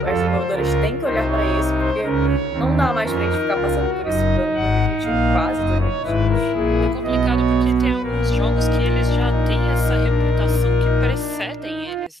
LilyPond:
<<
  \new Staff \with { instrumentName = "Pipe organ" } { \time 4/4 \key bes \minor \tempo 4 = 60 << { a'16 c''16 bes'8 c''16 des''8 c''16 bes'16 des''8 c''16 bes'4 | \key ees \minor ees''8 ges''8 f''8 ees''16 des''16 b'16 bes'16 gis'8 ees''16 des''8 b'16 | bes'2.~ bes'8 r8 | } \\ { f'8 f'8 ees'4 des'8 c'8 des'16 ees'16 f'16 ges'16 | ees'2 e'4 b4 | bes16 d'16 ees'16 f'16 d'16 ees'16 f'16 ees'16 d'16 ees'16 f'16 ees'16 d'8 ees'16 f'16 | } >> }
  \new Staff \with { instrumentName = "Pipe organ" } { \clef bass \time 4/4 \key bes \minor <f, f>8 <des, des>8 <c, c>4 <des, des>8 <ees, ees>8 <f, f>8 <des, des>8 | \key ees \minor <ges,, ges,>8 <aes,, aes,>8 <bes,, bes,>8 <ges,, ges,>8 <gis,, gis,>8 <bes,, bes,>8 <b,, b,>4 | <bes,, bes,>2.~ <bes,, bes,>8 r8 | }
>>